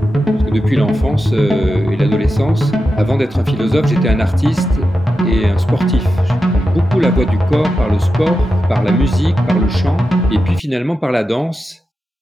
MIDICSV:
0, 0, Header, 1, 2, 480
1, 0, Start_track
1, 0, Tempo, 491803
1, 24, Time_signature, 4, 2, 24, 8
1, 10343, End_track
2, 0, Start_track
2, 0, Title_t, "Analog synth bass"
2, 0, Program_c, 0, 38
2, 21, Note_on_c, 0, 45, 78
2, 134, Note_off_c, 0, 45, 0
2, 140, Note_on_c, 0, 50, 96
2, 227, Note_off_c, 0, 50, 0
2, 263, Note_on_c, 0, 57, 99
2, 348, Note_off_c, 0, 57, 0
2, 384, Note_on_c, 0, 38, 70
2, 435, Note_off_c, 0, 38, 0
2, 502, Note_on_c, 0, 45, 76
2, 617, Note_off_c, 0, 45, 0
2, 623, Note_on_c, 0, 45, 76
2, 738, Note_off_c, 0, 45, 0
2, 743, Note_on_c, 0, 50, 99
2, 829, Note_off_c, 0, 50, 0
2, 861, Note_on_c, 0, 57, 96
2, 948, Note_off_c, 0, 57, 0
2, 981, Note_on_c, 0, 38, 77
2, 1034, Note_off_c, 0, 38, 0
2, 1104, Note_on_c, 0, 45, 71
2, 1218, Note_off_c, 0, 45, 0
2, 1224, Note_on_c, 0, 45, 72
2, 1338, Note_off_c, 0, 45, 0
2, 1345, Note_on_c, 0, 50, 95
2, 1430, Note_off_c, 0, 50, 0
2, 1465, Note_on_c, 0, 57, 99
2, 1550, Note_off_c, 0, 57, 0
2, 1587, Note_on_c, 0, 38, 73
2, 1636, Note_off_c, 0, 38, 0
2, 1709, Note_on_c, 0, 45, 73
2, 1821, Note_off_c, 0, 45, 0
2, 1826, Note_on_c, 0, 45, 73
2, 1939, Note_off_c, 0, 45, 0
2, 1944, Note_on_c, 0, 50, 99
2, 2029, Note_off_c, 0, 50, 0
2, 2066, Note_on_c, 0, 57, 93
2, 2150, Note_off_c, 0, 57, 0
2, 2186, Note_on_c, 0, 38, 73
2, 2236, Note_off_c, 0, 38, 0
2, 2306, Note_on_c, 0, 45, 73
2, 2419, Note_off_c, 0, 45, 0
2, 2427, Note_on_c, 0, 45, 77
2, 2539, Note_off_c, 0, 45, 0
2, 2544, Note_on_c, 0, 50, 96
2, 2629, Note_off_c, 0, 50, 0
2, 2665, Note_on_c, 0, 57, 96
2, 2750, Note_off_c, 0, 57, 0
2, 2784, Note_on_c, 0, 38, 71
2, 2835, Note_off_c, 0, 38, 0
2, 2905, Note_on_c, 0, 45, 79
2, 3019, Note_off_c, 0, 45, 0
2, 3024, Note_on_c, 0, 45, 72
2, 3138, Note_off_c, 0, 45, 0
2, 3265, Note_on_c, 0, 42, 73
2, 3379, Note_off_c, 0, 42, 0
2, 3386, Note_on_c, 0, 50, 80
2, 3436, Note_off_c, 0, 50, 0
2, 3505, Note_on_c, 0, 57, 73
2, 3590, Note_off_c, 0, 57, 0
2, 3623, Note_on_c, 0, 45, 73
2, 3675, Note_off_c, 0, 45, 0
2, 3742, Note_on_c, 0, 50, 96
2, 3857, Note_off_c, 0, 50, 0
2, 3863, Note_on_c, 0, 54, 94
2, 3949, Note_off_c, 0, 54, 0
2, 3985, Note_on_c, 0, 35, 74
2, 4036, Note_off_c, 0, 35, 0
2, 4104, Note_on_c, 0, 42, 73
2, 4218, Note_off_c, 0, 42, 0
2, 4227, Note_on_c, 0, 42, 74
2, 4339, Note_off_c, 0, 42, 0
2, 4346, Note_on_c, 0, 47, 98
2, 4430, Note_off_c, 0, 47, 0
2, 4464, Note_on_c, 0, 54, 99
2, 4549, Note_off_c, 0, 54, 0
2, 4584, Note_on_c, 0, 35, 72
2, 4635, Note_off_c, 0, 35, 0
2, 4705, Note_on_c, 0, 42, 72
2, 4819, Note_off_c, 0, 42, 0
2, 4825, Note_on_c, 0, 42, 79
2, 4939, Note_off_c, 0, 42, 0
2, 4945, Note_on_c, 0, 47, 97
2, 5029, Note_off_c, 0, 47, 0
2, 5064, Note_on_c, 0, 54, 98
2, 5149, Note_off_c, 0, 54, 0
2, 5184, Note_on_c, 0, 35, 72
2, 5235, Note_off_c, 0, 35, 0
2, 5303, Note_on_c, 0, 42, 82
2, 5418, Note_off_c, 0, 42, 0
2, 5425, Note_on_c, 0, 42, 73
2, 5539, Note_off_c, 0, 42, 0
2, 5546, Note_on_c, 0, 47, 97
2, 5630, Note_off_c, 0, 47, 0
2, 5664, Note_on_c, 0, 54, 98
2, 5749, Note_off_c, 0, 54, 0
2, 5786, Note_on_c, 0, 35, 81
2, 5836, Note_off_c, 0, 35, 0
2, 5906, Note_on_c, 0, 42, 72
2, 6019, Note_off_c, 0, 42, 0
2, 6028, Note_on_c, 0, 42, 74
2, 6140, Note_off_c, 0, 42, 0
2, 6146, Note_on_c, 0, 47, 97
2, 6230, Note_off_c, 0, 47, 0
2, 6265, Note_on_c, 0, 54, 96
2, 6350, Note_off_c, 0, 54, 0
2, 6383, Note_on_c, 0, 35, 74
2, 6434, Note_off_c, 0, 35, 0
2, 6502, Note_on_c, 0, 42, 75
2, 6617, Note_off_c, 0, 42, 0
2, 6624, Note_on_c, 0, 42, 72
2, 6738, Note_off_c, 0, 42, 0
2, 6743, Note_on_c, 0, 47, 98
2, 6829, Note_off_c, 0, 47, 0
2, 6861, Note_on_c, 0, 54, 98
2, 6947, Note_off_c, 0, 54, 0
2, 6983, Note_on_c, 0, 35, 75
2, 7034, Note_off_c, 0, 35, 0
2, 7103, Note_on_c, 0, 42, 73
2, 7218, Note_off_c, 0, 42, 0
2, 7222, Note_on_c, 0, 42, 83
2, 7337, Note_off_c, 0, 42, 0
2, 7345, Note_on_c, 0, 47, 96
2, 7430, Note_off_c, 0, 47, 0
2, 7463, Note_on_c, 0, 54, 101
2, 7549, Note_off_c, 0, 54, 0
2, 7585, Note_on_c, 0, 35, 74
2, 7636, Note_off_c, 0, 35, 0
2, 7704, Note_on_c, 0, 42, 78
2, 7818, Note_off_c, 0, 42, 0
2, 7826, Note_on_c, 0, 42, 75
2, 7939, Note_off_c, 0, 42, 0
2, 7947, Note_on_c, 0, 47, 98
2, 8031, Note_off_c, 0, 47, 0
2, 8065, Note_on_c, 0, 54, 94
2, 8149, Note_off_c, 0, 54, 0
2, 8184, Note_on_c, 0, 35, 77
2, 8235, Note_off_c, 0, 35, 0
2, 8305, Note_on_c, 0, 42, 73
2, 8419, Note_off_c, 0, 42, 0
2, 8425, Note_on_c, 0, 42, 73
2, 8538, Note_off_c, 0, 42, 0
2, 8544, Note_on_c, 0, 47, 96
2, 8629, Note_off_c, 0, 47, 0
2, 8664, Note_on_c, 0, 54, 96
2, 8749, Note_off_c, 0, 54, 0
2, 8785, Note_on_c, 0, 35, 74
2, 8836, Note_off_c, 0, 35, 0
2, 8906, Note_on_c, 0, 42, 75
2, 9019, Note_off_c, 0, 42, 0
2, 9027, Note_on_c, 0, 42, 75
2, 9139, Note_off_c, 0, 42, 0
2, 9146, Note_on_c, 0, 47, 101
2, 9230, Note_off_c, 0, 47, 0
2, 9266, Note_on_c, 0, 54, 100
2, 9350, Note_off_c, 0, 54, 0
2, 9387, Note_on_c, 0, 35, 75
2, 9436, Note_off_c, 0, 35, 0
2, 9505, Note_on_c, 0, 42, 74
2, 9619, Note_off_c, 0, 42, 0
2, 9626, Note_on_c, 0, 42, 82
2, 9740, Note_off_c, 0, 42, 0
2, 9746, Note_on_c, 0, 47, 98
2, 9830, Note_off_c, 0, 47, 0
2, 9868, Note_on_c, 0, 54, 97
2, 9951, Note_off_c, 0, 54, 0
2, 9988, Note_on_c, 0, 35, 74
2, 10037, Note_off_c, 0, 35, 0
2, 10106, Note_on_c, 0, 42, 80
2, 10219, Note_off_c, 0, 42, 0
2, 10226, Note_on_c, 0, 42, 76
2, 10339, Note_off_c, 0, 42, 0
2, 10343, End_track
0, 0, End_of_file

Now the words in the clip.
parce que depuis l'enfance euh, et l'adolescence, avant d'être un philosophe, j'étais un artiste et un sportif. Donc beaucoup la voix du corps par le sport, par la musique, par le chant, et puis finalement par la danse.